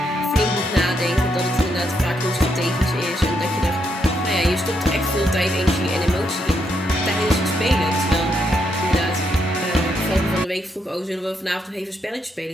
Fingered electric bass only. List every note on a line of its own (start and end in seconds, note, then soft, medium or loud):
0.36 0.54 B2 medium
0.76 1.13 B2 medium
1.18 1.54 B2 loud
1.59 2.00 F#2 loud
2.00 2.36 B2 medium
2.41 2.77 B2 medium
2.81 3.00 B2 loud
3.22 3.59 G#2 loud
3.63 3.81 F#2 medium
4.04 4.40 F#2 loud
4.45 4.81 F#2 loud
4.86 5.26 C#2 loud
5.26 5.63 F#2 loud
5.67 6.04 F#2 loud
6.08 6.26 F#2 loud
6.49 6.67 F#2 medium
6.70 7.24 F#2 loud
7.30 7.67 F#2 loud
7.71 8.07 F#2 loud
8.12 8.52 A1 medium
8.52 8.89 F#2 loud
8.93 9.30 F#2 medium
9.34 9.52 F#2 loud
9.75 9.93 E2 medium
9.95 10.45 A1 loud